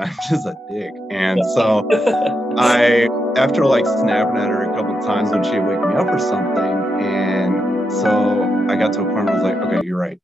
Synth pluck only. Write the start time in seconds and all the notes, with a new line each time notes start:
0.18 F#5
1.40 E5
1.90 D5
2.13 F#5
2.64 D5
3.61 C#5
3.86 E5
4.11 F#5
5.33 E5
5.83 D5
6.08 F#5
6.57 E5
8.05 F#5
9.27 E5
9.77 D5